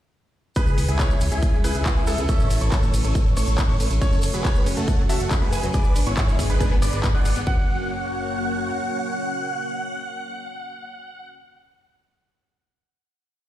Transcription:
0.56 analog synth pad G#3 C#4 E4 B4, supersaw synth G#4 B4, grand piano B4 B5, kick, closed hi-hat, shaker
0.67 analog synth bass C#2, shaker
0.78 analog synth bass C#2, open hi-hat, ride, shaker
0.88 analog synth bass C#2, supersaw synth E4 G#4, grand piano G#5, closed hi-hat, shaker
0.99 grand piano C#5, kick, cross-stick, clap, closed hi-hat, shaker
1.10 analog synth bass C#2, shaker
1.21 analog synth bass C#2, open hi-hat, ride, shaker
1.32 analog synth bass C#2, supersaw synth E4 G#4, grand piano G#5, closed hi-hat, shaker
1.42 kick, closed hi-hat, shaker
1.53 analog synth bass C#2
1.64 analog synth bass C#2, supersaw synth E4 G#4, grand piano B4 G#5, open hi-hat, ride, shaker
1.75 analog synth bass C#2, closed hi-hat, shaker
1.86 kick, clap, closed hi-hat, shaker
1.96 analog synth bass C#2, supersaw synth E4 G#4, grand piano G#5
2.07 analog synth bass C#2, grand piano A4, open hi-hat, ride, shaker
2.18 analog synth bass C#2, closed hi-hat, shaker
2.29 analog synth pad A3, supersaw synth C#5 E5, grand piano E6, kick, closed hi-hat, shaker
2.40 analog synth bass A1, shaker
2.50 analog synth bass A1, open hi-hat, ride, shaker
2.61 analog synth bass A1, supersaw synth A4 C#5, grand piano C#6, closed hi-hat, shaker
2.72 kick, cross-stick, clap, closed hi-hat, shaker
2.83 analog synth bass A1, shaker
2.94 analog synth bass A1, open hi-hat, ride, shaker
3.04 analog synth bass A1, supersaw synth A4 C#5, grand piano C#6, closed hi-hat, shaker
3.15 kick, closed hi-hat, shaker
3.26 analog synth bass A1
3.37 analog synth bass A1, supersaw synth A4 C#5, grand piano C#6, cross-stick, open hi-hat, ride, shaker
3.47 analog synth bass A1, closed hi-hat, shaker
3.58 kick, clap, closed hi-hat, shaker
3.69 analog synth bass A1, supersaw synth A4 C#5, grand piano C#6
3.80 analog synth bass A1, open hi-hat, ride, shaker
3.91 analog synth bass A1, closed hi-hat, shaker
4.01 synth pluck C#4, analog synth pad F#4 C#5, supersaw synth A4 C#5, grand piano C#5 C#6, kick, closed hi-hat, shaker
4.12 analog synth bass F#1, synth pluck A3, shaker
4.22 analog synth bass F#1, open hi-hat, ride, shaker
4.34 analog synth bass F#1, synth pluck F#3, supersaw synth G#4 B4, grand piano B5, closed hi-hat, shaker
4.45 synth pluck F#4, grand piano C#5, kick, cross-stick, clap, closed hi-hat, shaker
4.55 analog synth bass F#1, shaker
4.66 analog synth bass F#1, synth pluck C#4, open hi-hat, ride, shaker
4.77 analog synth bass F#1, synth pluck A3, supersaw synth F#4 A4, grand piano A5, closed hi-hat, shaker
4.88 kick, closed hi-hat, shaker
4.99 analog synth bass F#1, synth pluck F#3
5.09 analog synth bass F#1, synth pluck F#4, supersaw synth F#4 A4, grand piano E5 A5, open hi-hat, ride, shaker
5.20 analog synth bass F#1, closed hi-hat, shaker
5.31 synth pluck C#4, kick, clap, closed hi-hat, shaker
5.42 analog synth bass F#1, synth pluck A3, supersaw synth G#4 B4, grand piano B5
5.53 analog synth bass F#1, grand piano G#5, open hi-hat, ride, shaker
5.63 analog synth bass F#1, synth pluck F#3, closed hi-hat, shaker
5.74 analog synth pad G#3 B3 D4 B4, synth pluck G#4, supersaw synth B4 D5, grand piano D6, kick, closed hi-hat, shaker
5.84 analog synth bass G#1, shaker
5.96 analog synth bass G#1, synth pluck D4, open hi-hat, ride, shaker
6.06 analog synth bass G#1, synth pluck B3, supersaw synth E4 C#5, grand piano C#6, closed hi-hat, shaker
6.17 kick, cross-stick, clap, closed hi-hat, shaker
6.28 analog synth bass G#1, synth pluck G#3, shaker
6.39 analog synth bass G#1, synth pluck G#4, kick, open hi-hat, ride, shaker
6.50 analog synth bass G#1, supersaw synth G#4 B4, grand piano B5, closed hi-hat, shaker
6.61 synth pluck D4, kick, closed hi-hat, shaker
6.71 analog synth bass G#1, synth pluck B3
6.82 analog synth bass G#1, supersaw synth B4 D5, grand piano D6, cross-stick, open hi-hat, ride, shaker
6.93 analog synth bass G#1, synth pluck G#3, closed hi-hat, shaker
7.04 synth pluck G#3, kick, clap, closed hi-hat, shaker
7.14 analog synth bass G#1, synth pluck G#4, supersaw synth D5 F#5, grand piano F#6
7.25 analog synth bass G#1, synth pluck G#4, open hi-hat, ride, shaker
7.36 analog synth bass G#1, synth pluck B3, closed hi-hat, shaker
7.47 analog synth bass F#1, synth pluck F#3, analog synth pad A#3 C#4 F#4 C#5, supersaw synth F#5, grand piano F#5 F#6, kick

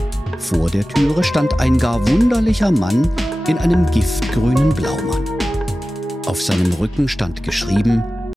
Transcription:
Already playing: ambient pad C3 F#4
0.12 sub bass G#1, ambient pad G#3, closed hi-hat
0.26 mid tom
0.33 cross-stick
0.54 kick, cross-stick, closed hi-hat
0.68 closed hi-hat
0.82 closed hi-hat
0.94 sub bass G#1, synth keys A#4, kick, snare
1.10 closed hi-hat
1.22 synth keys C5, closed hi-hat, mid tom
1.37 closed hi-hat
1.51 sub bass D#2, kick
1.65 closed hi-hat
1.74 closed hi-hat
1.79 closed hi-hat
1.84 closed hi-hat
1.93 sub bass G#1, closed hi-hat
2.07 kick, snare
2.21 cross-stick, closed hi-hat
2.35 sub bass G#1, ambient pad C#3 E4, closed hi-hat
2.48 kick, mid tom
2.62 cross-stick
2.76 closed hi-hat
2.90 closed hi-hat
3.04 kick, closed hi-hat
3.16 sub bass G#1, synth keys E4, snare
3.32 cross-stick, closed hi-hat
3.44 synth keys F#4, closed hi-hat
3.60 kick
3.73 sub bass D#2, cross-stick
3.87 cross-stick, closed hi-hat
4.01 kick, closed hi-hat
4.15 sub bass G#1, closed hi-hat
4.22 snare
4.29 cross-stick
4.55 sub bass G#1, synth keys C#5, kick, closed hi-hat
4.71 closed hi-hat, mid tom
4.75 closed hi-hat
4.80 synth keys A#4, closed hi-hat
4.85 cross-stick, closed hi-hat
4.89 closed hi-hat
4.94 closed hi-hat
4.98 cross-stick, closed hi-hat
5.12 kick, closed hi-hat
5.26 closed hi-hat
5.38 sub bass G#1, synth keys G#4, snare
5.54 kick, closed hi-hat
5.61 cross-stick
5.68 closed hi-hat, mid tom
5.82 closed hi-hat
5.89 closed hi-hat
5.96 closed hi-hat
6.03 closed hi-hat
6.10 closed hi-hat
6.24 closed hi-hat
6.37 closed hi-hat
6.51 snare, closed hi-hat
6.58 closed hi-hat
6.65 cross-stick, closed hi-hat
6.72 closed hi-hat
6.79 sub bass F#1, ambient pad C3 G#3 A#3 F5
7.21 cross-stick
7.48 cross-stick
7.61 synth keys F4, open hi-hat
7.76 cross-stick
7.89 synth keys F#4

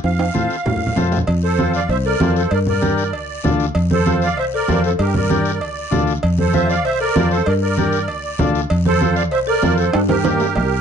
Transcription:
0.04 fingered electric bass F2, accordion F5, high conga, high timbale, long guiro
0.19 high timbale
0.34 fingered electric bass A2, transistor combo organ C4 F4 A4, high conga, short guiro
0.50 short guiro
0.66 fingered electric bass A2, low conga, low timbale, long guiro
0.76 low conga
0.87 low conga
0.96 fingered electric bass F2, transistor combo organ C4 F4 A4, low conga, low timbale, short guiro
1.12 low timbale, short guiro
1.17 low conga
1.27 fingered electric bass F2, cowbell, long guiro
1.43 marimba A4, accordion A4 C5
1.59 transistor combo organ C4 F4 A4, high conga, short guiro
1.74 marimba D5, accordion D5 F5, short guiro
1.89 fingered electric bass C2, marimba C5, accordion C5 E5, cowbell, long guiro
2.05 marimba A4, accordion A#4 D5
2.20 fingered electric bass F2, transistor combo organ C4 F4 A4, high conga, low timbale, short guiro
2.36 marimba A4, accordion A4 C5, short guiro
2.51 fingered electric bass G2, marimba A#4, accordion A#4 D5, cowbell, long guiro
2.67 marimba A#4, accordion A#4 D5, low conga
2.81 transistor combo organ D4 G4 A#4, high conga, short guiro
2.98 short guiro
3.13 fingered electric bass D2, cowbell, long guiro
3.44 fingered electric bass D2, transistor combo organ D4 F4 A4, high conga, low conga, low timbale, short guiro
3.60 short guiro
3.75 fingered electric bass F2, cowbell, long guiro
3.91 marimba A4, accordion A4 C5, high conga
4.06 transistor combo organ C4 F4 A4, high conga, short guiro
4.22 marimba D5, accordion D5 F5, short guiro
4.37 fingered electric bass C2, accordion C5 E5, marimba C5, cowbell, long guiro
4.54 marimba A4, accordion A#4 D5
4.68 fingered electric bass F2, transistor combo organ C4 F4 A4, high conga, low timbale, short guiro
4.84 accordion A4 C5, marimba A4, short guiro
4.99 fingered electric bass G2, accordion G4 A#4, marimba G4, cowbell, long guiro
5.15 accordion A#4 D5, marimba A#4, high conga, low conga
5.30 transistor combo organ D4 G4 A#4, high conga, short guiro
5.45 short guiro
5.61 fingered electric bass D2, cowbell, long guiro
5.91 fingered electric bass D2, transistor combo organ D4 F4 A4, high conga, low conga, short guiro
6.07 short guiro
6.23 fingered electric bass F2, cowbell, long guiro
6.38 marimba A4, accordion A4 C5, high conga
6.53 transistor combo organ C4 F4 A4, marimba C5, accordion C5 E5, high conga, short guiro
6.69 accordion D5 F5, marimba D5, short guiro
6.85 fingered electric bass C2, accordion C5 E5, marimba C5, cowbell, long guiro
7.00 marimba A4, accordion A#4 D5
7.15 fingered electric bass F2, transistor combo organ C4 F4 A4, high conga, low timbale, short guiro
7.31 marimba A4, accordion A4 C5, short guiro
7.46 fingered electric bass G2, marimba A#4, accordion A#4 D5, cowbell, long guiro
7.62 accordion A#4 D5, marimba A#4
7.77 transistor combo organ D4 G4 A#4, high conga, short guiro
7.93 short guiro
8.08 fingered electric bass D2, cowbell, long guiro
8.39 fingered electric bass D2, transistor combo organ D4 F4 A4, high conga, low conga, low timbale, short guiro
8.55 short guiro
8.70 fingered electric bass F2, cowbell, long guiro
8.85 marimba A4, accordion A4 C5, high conga
9.01 transistor combo organ C4 F4 A4, high conga, short guiro
9.16 marimba D5, accordion D5 F5, short guiro
9.31 fingered electric bass C2, marimba C5, accordion C5 E5, cowbell, long guiro
9.47 marimba A4, accordion A#4 D5
9.62 fingered electric bass F2, transistor combo organ C4 F4 A4, high conga, low timbale, short guiro
9.77 marimba A4, accordion A4 C5, short guiro
9.92 fingered electric bass G2, marimba D4, accordion D4 A4, cowbell, high timbale, long guiro
10.08 marimba G4, accordion G4 A#4, high conga, high timbale
10.24 transistor combo organ A#3 D4 G4, high conga, high timbale, short guiro
10.40 low timbale, short guiro
10.55 fingered electric bass C2, cowbell, low timbale, long guiro

